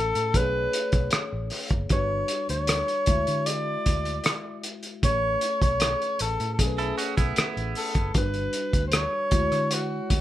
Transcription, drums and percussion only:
0.15 closed hi-hat
0.34 kick, closed hi-hat
0.73 closed hi-hat
0.92 kick, closed hi-hat
1.11 cross-stick, closed hi-hat
1.50 cross-stick, open hi-hat
1.69 kick, closed hi-hat
1.89 kick, closed hi-hat
2.28 closed hi-hat
2.49 closed hi-hat
2.67 cross-stick, closed hi-hat
2.88 closed hi-hat
3.06 kick, closed hi-hat
3.27 closed hi-hat
3.46 closed hi-hat
3.86 kick, closed hi-hat
4.05 closed hi-hat
4.24 cross-stick, closed hi-hat
4.63 closed hi-hat
4.83 closed hi-hat
5.03 kick, closed hi-hat
5.41 closed hi-hat
5.62 kick, closed hi-hat
5.80 cross-stick, closed hi-hat
6.02 closed hi-hat
6.19 closed hi-hat
6.40 closed hi-hat
6.59 kick, closed hi-hat
6.79 closed hi-hat
6.98 closed hi-hat
7.18 kick, closed hi-hat
7.36 cross-stick, closed hi-hat
7.57 closed hi-hat
7.75 open hi-hat
7.94 kick, closed hi-hat
8.14 kick, closed hi-hat
8.34 closed hi-hat
8.53 closed hi-hat
8.73 kick, closed hi-hat
8.92 cross-stick, closed hi-hat
9.31 kick, closed hi-hat
9.52 cross-stick, closed hi-hat
9.71 closed hi-hat
10.10 kick, closed hi-hat

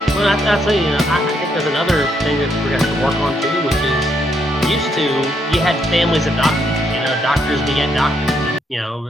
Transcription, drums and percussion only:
0.08 kick, ride, tambourine
0.26 tambourine
0.39 ride
0.56 tambourine
0.69 ride
0.99 snare, ride, tambourine
1.16 tambourine
1.29 ride, tambourine
1.45 tambourine
1.60 ride
1.75 tambourine
1.89 kick, tambourine, crash
2.20 ride
2.50 ride
2.79 snare, ride, tambourine
3.10 ride, tambourine
3.26 tambourine
3.42 ride
3.71 kick, ride, tambourine
4.02 ride
4.33 ride
4.62 snare, ride, tambourine
4.79 tambourine
4.92 ride, tambourine
5.08 tambourine
5.23 ride
5.53 kick, ride, tambourine
5.84 ride
6.15 ride
6.43 snare, ride, tambourine
6.59 tambourine
6.75 ride, tambourine
6.90 tambourine
7.06 ride
7.37 kick, ride, tambourine
7.67 ride
7.97 ride, tambourine
8.28 snare, ride, tambourine

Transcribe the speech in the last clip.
Well, I, will tell you, you know, I, I think that's another thing that we're gonna have to work on too, which is used to you had families of doctors you know doctors beget doctors That you know